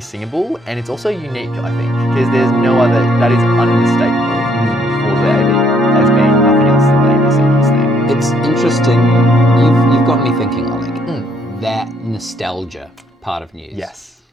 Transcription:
0.14 A#2 A#3 F4
0.58 C#4
0.86 F3
3.85 C#3
4.01 G#3
4.42 D#4
4.61 F4
7.52 A#2 A#3 F4
7.68 F3
7.83 C4
7.95 C#4

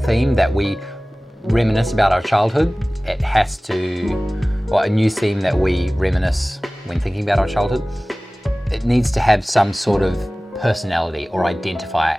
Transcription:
Already playing: C#2 C#3 C#4 F#4 B4 D#5
0.04 B4
0.64 C#5
1.44 F#3 C#4
1.49 F#1 G#4 B4, kick, closed hi-hat
1.54 E5
1.74 B4, closed hi-hat
1.87 G#4, closed hi-hat
2.11 closed hi-hat
2.24 finger snap, snare, closed hi-hat
2.48 closed hi-hat
2.58 F#1 G#4, kick, closed hi-hat
2.81 kick, closed hi-hat
2.95 closed hi-hat
3.20 kick, closed hi-hat
3.34 closed hi-hat
3.59 closed hi-hat
3.71 finger snap, snare, closed hi-hat
3.96 closed hi-hat
4.02 G#3 D#4
4.07 G#1 F#4 A#4, closed hi-hat
4.12 C#5
4.29 closed hi-hat
4.42 kick, closed hi-hat
4.67 A#4, closed hi-hat
4.79 A#4, closed hi-hat
5.03 closed hi-hat
5.17 finger snap, snare, closed hi-hat
5.41 closed hi-hat
5.47 C#3 C#4, closed hi-hat
5.52 C#2 D#4 F#4 C#5, kick
5.57 B4
5.77 closed hi-hat
5.88 closed hi-hat
6.13 kick, closed hi-hat
6.25 kick, closed hi-hat
6.51 closed hi-hat
6.63 finger snap, snare, closed hi-hat
6.89 closed hi-hat
6.95 kick
7.00 closed hi-hat
7.21 closed hi-hat
7.33 F#1 F#3 C#4, kick, closed hi-hat
7.38 E4 G#4
7.43 B4
7.60 B4, closed hi-hat
7.73 G#4, closed hi-hat
7.96 closed hi-hat
8.10 finger snap, snare, closed hi-hat
8.34 closed hi-hat
8.44 F#1 C#5, kick, closed hi-hat
8.67 kick, closed hi-hat
8.81 closed hi-hat
9.05 kick, closed hi-hat
9.20 closed hi-hat
9.44 closed hi-hat
9.56 finger snap, snare, closed hi-hat
9.82 closed hi-hat
9.87 G#3 D#4
9.92 G#1 F#4 A#4, closed hi-hat
9.97 C5
10.04 C#5
10.14 closed hi-hat
10.52 C5
10.65 D#5
11.33 F#3 C#4
11.38 E4 G#4 C#5
11.44 B4
11.75 E5

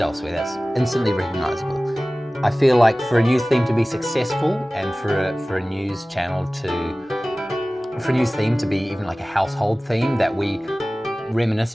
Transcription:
Already playing: F#3 D4
0.00 A2
0.37 G2 G3 E4
0.79 E2 A3 F#4
0.92 B3 G4
1.06 D4 B4
1.19 A2 C#4 A4
1.34 A3 F#4
1.45 C#4 G4
1.59 C#3
1.96 D3 A3 F#4
2.35 C#3
2.73 B2 B3 F#4
2.99 C#4 A4
3.14 B3 E4 C#5
3.25 F#4 D5
3.38 D4 B4
3.51 C#3 E4 C#5
3.91 E3
4.03 D4 B4
4.30 C#3 C#4 A4
4.71 C#4
4.82 B3 G4
5.08 D3 A3 F#4
5.48 A2
5.89 E3
6.28 C#3
6.68 F#2 D4 A4
7.10 G2 B3 G4
7.24 A3 F#4
7.37 G3 E4
7.50 A2 A3 F#4
7.92 E2
8.04 G3 E4
8.18 E3 C#4
8.33 D3 F#3 D4
8.90 E3
9.45 C#3
10.01 G2 B3 E4
10.41 E2
10.68 G4
10.80 A2 C#4 A4
11.05 G4
11.18 A3

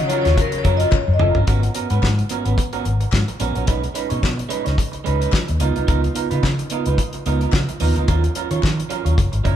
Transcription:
Already playing: C#3 F#3 F4
0.03 C#5
0.09 F#3 C#4 F4 A#4, closed hi-hat
0.22 D#2 C#4 F4 C#5, closed hi-hat
0.26 F#3, snare
0.37 A#4, muted clean electric guitar stroke, kick, closed hi-hat
0.52 muted clean electric guitar stroke, closed hi-hat
0.58 C#5
0.64 F#2 F#3 C#4 F4 A#4, kick, closed hi-hat
0.77 F#3 C#4 F4 A#4 D#5, closed hi-hat
0.92 C#5, muted clean electric guitar stroke, kick, clap, high tom
1.07 F#2, muted clean electric guitar stroke
1.14 D#5
1.19 F#1 F#3 C#4 F4 A#4, mid tom
1.35 G1 F#3 C#4 F4 A#4, floor tom
1.47 G#1 B3 C#4 F#4 A#4, kick, closed hi-hat
1.63 muted clean electric guitar stroke, closed hi-hat
1.74 B3 C#4 F#4 A#4, closed hi-hat
1.90 G#2 B3 C#4 F#4 B4, closed hi-hat
2.02 G#2, muted clean electric guitar stroke, kick, snare, clap
2.18 muted clean electric guitar stroke, closed hi-hat
2.29 B3 C#4 F#4 A#4, closed hi-hat
2.45 G#1 B3 C#4 F#4 B4, closed hi-hat
2.58 muted clean electric guitar stroke, kick, closed hi-hat
2.73 B3 C#4 F#4 A#4, closed hi-hat
2.85 G#1, muted clean electric guitar stroke, closed hi-hat
3.00 muted clean electric guitar stroke, closed hi-hat
3.12 G#2, muted clean electric guitar stroke, kick, snare, clap
3.28 muted clean electric guitar stroke, closed hi-hat
3.40 A#1 B3 C#4 F#4 A#4, closed hi-hat
3.55 A#1 B3 C#4 F#4 A#4, closed hi-hat
3.66 B1 G#3 C#4 D#4 B4, kick, closed hi-hat
3.82 muted clean electric guitar stroke, closed hi-hat
3.94 G#3 C#4 D#4 B4, closed hi-hat
4.09 B2 G#3 C#4 D#4 C#5, closed hi-hat
4.22 B2, muted clean electric guitar stroke, kick, snare, clap
4.37 muted clean electric guitar stroke, closed hi-hat
4.49 G#3 C#4 D#4 B4, closed hi-hat
4.65 C#2 G#3 C#4 D#4 C#5, snare, closed hi-hat
4.78 muted clean electric guitar stroke, kick, closed hi-hat
4.92 muted clean electric guitar stroke, closed hi-hat
5.04 C#2 G#3 C#4 D#4 B4, closed hi-hat
5.20 G#3 C#4 D#4 B4, closed hi-hat
5.32 muted clean electric guitar stroke, kick, snare, clap
5.48 D#2, muted clean electric guitar stroke, closed hi-hat
5.60 C#2 B3 D#4 F4 A#4, closed hi-hat
5.75 C2 B3 D#4 F4 A#4, closed hi-hat
5.87 C#2 B3 D#4 F4 A#4, kick, closed hi-hat
6.03 muted clean electric guitar stroke, closed hi-hat
6.15 B3 D#4 F4 A#4, closed hi-hat
6.31 C#3 B3 D#4 F4 B4, closed hi-hat
6.43 C#3, muted clean electric guitar stroke, kick, snare, clap
6.59 muted clean electric guitar stroke, closed hi-hat
6.70 B3 D#4 F4 A#4, closed hi-hat
6.86 C#2 B3 D#4 F4 B4, closed hi-hat
6.98 muted clean electric guitar stroke, kick, closed hi-hat
7.13 muted clean electric guitar stroke, closed hi-hat
7.26 C#2 B3 D#4 F4 A#4, closed hi-hat
7.41 B3 D#4 F4 A#4, closed hi-hat
7.52 C#3, muted clean electric guitar stroke, kick, snare, clap
7.69 muted clean electric guitar stroke, closed hi-hat
7.80 D#2 B3 D#4 F4 A#4, open hi-hat
7.96 D2 B3 D#4 F4 A#4, closed hi-hat
8.08 D#2 F#3 C#4 F4 A#4, kick, closed hi-hat
8.24 muted clean electric guitar stroke, closed hi-hat
8.35 F#3 C#4 F4 A#4, closed hi-hat
8.51 D#3 F#3 C#4 F4 C#5, closed hi-hat
8.62 D#3, muted clean electric guitar stroke, kick, snare, clap
8.77 muted clean electric guitar stroke, closed hi-hat
8.89 F#3 C#4 F4 A#4, closed hi-hat
9.05 D#2 F#3 C#4 F4 C#5, closed hi-hat
9.17 F#1, muted clean electric guitar stroke, kick, closed hi-hat
9.32 G#1, muted clean electric guitar stroke, closed hi-hat
9.44 F#1 G3 C#4 E4 A#4, kick, closed hi-hat

